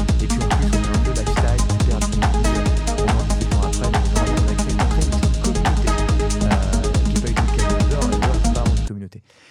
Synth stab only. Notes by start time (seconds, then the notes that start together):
Already playing: D#4 G#4 D#5
0.73 D#4 G#4 D#5
2.44 D#4 G#4 D#5
4.16 D#4 G#4 D#5
5.87 D#4 G#4 D#5
7.59 D#4 G#4 D#5